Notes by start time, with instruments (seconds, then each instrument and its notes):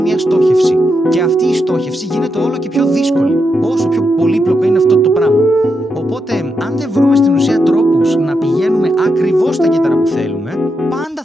0.00 tine electric piano E3 B3 C#4 F#4 G#4
0.05 soft synth lead F4
0.11 soft synth lead F#4
0.26 tine electric piano E3 B3 C#4 F#4 G#4
0.64 tine electric piano E3 B3 C#4 F#4 G#4
0.90 soft synth lead E4
1.05 tine electric piano E3 B3 C#4 F#4 B4
1.17 soft synth lead F#4
1.43 tine electric piano E3 B3 C#4 F#4 G#4
1.69 tine electric piano E3 B3 C#4 F#4 B4
2.10 tine electric piano E3 B3 C#4 F#4 G#4
2.36 tine electric piano E3 B3 C#4 F#4 G#4
2.74 tine electric piano E3 B3 C#4 F#4 G#4, soft synth lead C#4
3.15 tine electric piano E3 B3 C#4 F#4 B4
3.28 soft synth lead E4
3.53 tine electric piano A2 B3 C#4 E4 F#4
3.79 tine electric piano A2 B3 C#4 E4 F#4
4.21 tine electric piano A2 B3 C#4 E4 F#4
4.33 soft synth lead F#4
4.47 tine electric piano A2 B3 C#4 E4 F#4
4.85 tine electric piano A2 B3 C#4 E4 F#4
5.12 soft synth lead G#4
5.26 tine electric piano A2 B3 C#4 E4 A4
5.38 soft synth lead A4
5.64 tine electric piano A2 B3 C#4 E4 A4
5.90 tine electric piano A2 B3 C#4 E4 F#4
6.31 tine electric piano A2 B3 C#4 E4 F#4
6.57 tine electric piano A2 B3 C#4 E4 F#4
6.95 tine electric piano A2 B3 C#4 E4 F#4, soft synth lead C#4
7.36 tine electric piano A2 B3 C#4 E4 F#4
7.48 tine electric piano E3 B3 C#4 F#4 G#4, soft synth lead E4
8.00 tine electric piano E3 B3 C#4 F#4 B4
8.41 tine electric piano E3 B3 C#4 F#4 G#4
8.53 soft synth lead F#4
8.68 tine electric piano E3 B3 C#4 F#4 G#4
9.06 tine electric piano E3 B3 C#4 F#4 G#4
9.33 soft synth lead F#4
9.47 tine electric piano E3 B3 C#4 F#4 G#4
9.59 soft synth lead E4
9.84 tine electric piano E3 B3 C#4 F#4 G#4
10.11 tine electric piano E3 B3 C#4 F#4 G#4
10.52 tine electric piano E3 B3 C#4 F#4 G#4
10.78 tine electric piano E3 B3 C#4 F#4 G#4